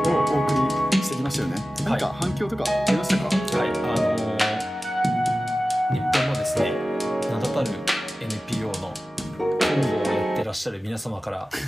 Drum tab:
HH |xxxxxxxxxxx-xxox|xxxxxxxxxxx-xxx-|xxxxxxxxxxx-xxx-|
CP |----------------|----x-------x---|----x-------x---|
SD |----o--------ooo|----------------|----------------|
BD |o-o---o-o-o-----|o-o----oo--o--o-|--o----o--o-----|